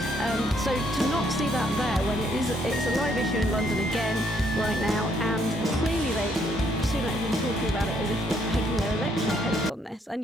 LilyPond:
<<
  \new Staff \with { instrumentName = "Lead electric guitar" } { \time 4/4 \key a \minor \tempo 4 = 123 g''8 f''16 ees''16 c''8 des''2~ des''8 | r4. bes''4. r16 c'''8. | a''2 r2 | r1 |
r2. f''4 | }
  \new Staff \with { instrumentName = "Clean electric guitar" } { \clef bass \time 4/4 \key a \minor des,8 aes,8 aes,8 des8 f8 aes,8 f8 aes,8 | e,8 b,8 e8 gis8 b8 e8 b8 e8 | a,8 e8 a8 c'8 e'8 a8 e'8 a8 | <a, e a>8 <a, e>8 <a, e>8 <a, e a>8 <a, e>8 <a, e a>8 <a, e>8 <a, e>8 |
<a, e a>8 <a, e>8 <a, e>8 <a, e a>8 <a, e>8 <a, e a>8 <a, e>8 <a, e>8 | }
  \new Staff \with { instrumentName = "Distorted electric guitar" } { \clef bass \time 4/4 \key a \minor <des, aes, des>1 | <e, b, e>1 | <a, e a>1 | <a, e a>8 <a, e a>8 <a, e a>8 <a, e a>8 <a, e a>8 <a, e a>8 <a, e a>8 <a, e a>8 |
<a, e a>8 <a, e a>8 <a, e a>8 <a, e a>8 <a, e a>8 <a, e a>8 <a, e a>8 <a, e a>8 | }
  \new Staff \with { instrumentName = "Distorted electric guitar" } { \clef bass \time 4/4 \key a \minor <des, aes, des>2.~ <des, aes, des>8 <des, aes, des>8 | <e, b, e>2.~ <e, b, e>8 <e, b, e>8 | <a, e a>2.~ <a, e a>8 <a, e a>8 | <a, e a>8 <a, e a>8 <a, e a>8 <a, e a>8 <a, e a>8 <a, e a>8 <a, e a>8 <a, e a>8 |
<a, e a>8 <a, e a>8 <a, e a>8 <a, e a>8 <a, e a>8 <a, e a>8 <a, e a>8 <a, e a>8 | }
  \new Staff \with { instrumentName = "Picked electric bass" } { \clef bass \time 4/4 \key a \minor des,,4 des,8 aes,,8 des,,8 des,,8 des,,8 ees,,8 | e,,8 e,,8 e,,8 e,,8 e,,8 b,,8 e,,8 e,,8 | a,,4 a,8 e,,8 a,,8 a,,8 a,,8 g,8 | a,,8 a,,8 a,,8 a,,8 a,,8 a,,8 e,8 a,,8 |
a,,4 a,,8 a,,8 a,,4 a,,8 d,8 | }
  \new DrumStaff \with { instrumentName = "Drums" } \drummode { \time 4/4 hho8 hho8 <hho bd>8 hho8 <hho sn>8 hho8 hho8 hho8 | <hho bd>8 hho8 hho8 hho8 <hho sn>8 hho8 <hho bd>8 hho8 | hho8 hho8 <hho bd>8 hho8 <hho sn>8 hho8 hho8 sn16 tomfh16 | <cymc bd>8 hho8 <hho sn>8 <hho bd>8 <hho bd>8 hho8 <hho sn>8 hho16 bd16 |
<hho bd>8 hho8 <hho sn>8 <hho bd>8 <bd sn>16 bd8 sn16 sn8 sn16 sn16 | }
>>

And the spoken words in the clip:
Um, so to not see that there when it is it's a live issue in London again right now and clearly they Sunak's been talking about it as if they're pegging their election hopes on this and